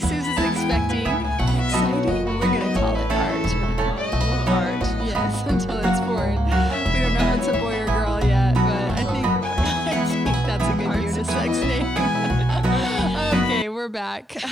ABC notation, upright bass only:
X:1
M:4/4
L:1/8
Q:"Swing" 1/4=176
K:E
V:1 name="Upright bass" clef=bass
E,,2 E,,2 D,,2 C,,2 | B,,,4 F,,,4 | A,,,4 E,,,4 | B,,,4 A,,,2 G,,,2 |
F,,,4 C,,4 | E,,,4 G,,,2 A,,,2 | B,,,4 F,,,4 | E,,4 B,,,4 |
E,,4 B,,,4 | B,,,4 F,,,4 |]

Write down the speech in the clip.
Susan's expecting, Isn't that exciting? and we're going to call it art. We're going to call it little art. Yes, until it's born. We don't know if it's a boy or girl yet, but I think either way. I think that's a good unisex subjective. name. okay, we're back.